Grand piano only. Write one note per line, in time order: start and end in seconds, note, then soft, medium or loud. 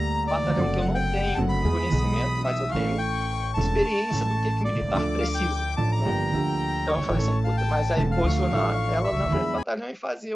0.00 0.51 D2 loud
0.00 0.52 D3 loud
0.00 0.51 G3 medium
0.00 0.52 A#3 medium
0.00 0.52 G4 medium
0.36 0.42 D#2 medium
0.43 0.49 E2 medium
0.49 0.56 F2 medium
0.54 1.33 F#2 loud
0.54 1.32 D3 medium
0.54 1.33 F#3 loud
0.54 1.33 A3 medium
0.54 1.34 C4 medium
0.54 1.34 A4 medium
1.38 1.61 F#2 loud
1.38 1.60 D3 medium
1.38 1.61 F#3 loud
1.38 1.60 A3 medium
1.38 1.60 C4 medium
1.38 1.61 F#4 medium
1.65 1.88 E2 loud
1.65 1.88 E3 loud
1.65 1.88 G#3 medium
1.65 1.88 B3 medium
1.65 1.88 G#4 loud
1.90 2.70 B1 loud
1.90 2.70 B2 loud
1.90 2.69 E3 medium
1.90 2.69 G#3 medium
1.90 2.70 B3 medium
1.94 2.71 G#4 medium
2.73 3.53 A1 loud
2.73 3.53 A2 loud
2.73 3.52 E3 medium
2.73 3.52 A3 medium
2.73 3.53 C#4 medium
2.77 3.54 A4 medium
3.57 3.80 E1 loud
3.57 3.80 E2 medium
3.57 3.80 E3 medium
3.57 3.80 A3 medium
3.57 3.80 C#4 medium
3.57 3.80 A4 medium
4.11 4.92 A1 medium
4.11 4.92 A2 medium
4.11 4.91 E3 medium
4.11 4.91 A3 medium
4.11 4.92 C#4 medium
4.15 4.93 A4 medium
4.75 4.82 B1 medium
4.82 4.88 C2 medium
4.88 4.95 C#2 medium
4.94 5.74 D2 medium
4.94 5.74 D3 medium
4.94 5.73 F3 medium
4.94 5.74 A3 medium
4.94 5.75 D4 medium
4.94 5.75 A4 medium
5.78 6.01 A1 loud
5.78 6.01 A2 medium
5.78 6.01 F3 medium
5.78 6.01 A3 medium
5.78 6.01 D4 medium
5.78 6.01 A4 loud
6.05 6.29 G1 medium
6.05 6.29 G2 loud
6.05 6.28 F3 medium
6.05 6.29 A#3 medium
6.05 6.29 D4 medium
6.05 6.29 G4 medium
6.32 7.11 D2 medium
6.32 7.11 D3 loud
6.32 7.10 F3 medium
6.32 7.11 A#3 medium
6.32 7.12 D4 medium
6.36 7.12 G4 medium
6.95 7.02 F#1 medium
7.02 7.09 G1 medium
7.09 7.15 G#1 medium
7.14 7.93 A1 loud
7.14 7.93 A2 medium
7.14 7.92 E3 medium
7.14 7.92 A3 medium
7.14 7.93 C#4 medium
7.14 7.94 A4 medium
7.97 8.19 E1 loud
7.97 8.19 E2 loud
7.97 8.19 E3 medium
7.97 8.19 A3 medium
7.97 8.19 C#4 medium
7.97 8.20 A4 medium
8.25 8.47 D2 loud
8.25 8.47 D3 loud
8.25 8.47 F3 medium
8.25 8.47 A3 medium
8.25 8.47 D4 medium
8.25 8.47 A4 loud
8.50 9.28 A1 medium
8.50 9.28 A2 loud
8.50 9.27 F3 medium
8.50 9.27 A3 medium
8.50 9.28 D4 medium
8.50 9.29 A4 medium
9.13 9.18 C#2 medium
9.19 9.25 D2 medium
9.26 9.32 D#2 medium
9.31 9.63 E2 loud
9.31 9.63 E3 medium
9.31 9.63 B3 medium
9.31 9.63 D4 medium
9.31 9.63 G#4 medium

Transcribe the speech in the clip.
Um batalhão que eu não tenho conhecimento, mas eu tenho experiência do que, que o militar precisa, né? Então eu falei assim, puta, mas aí posicionar ela na frente do batalhão e fazer